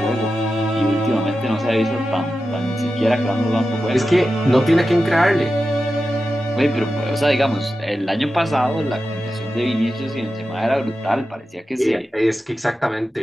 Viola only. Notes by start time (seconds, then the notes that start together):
0.07 E4
1.26 C#4
2.46 B3
3.71 A3
5.07 D4
6.72 E4
6.84 D4
6.97 C#4
7.09 D4
7.98 A3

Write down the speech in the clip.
juego y últimamente no se ha visto tan, tan ni siquiera creando tanto juego. Es que no tiene quien crearle. Oye, pero, o sea, digamos, el año pasado la combinación de Vinicius y Benzema era brutal, parecía que se, Es que exactamente,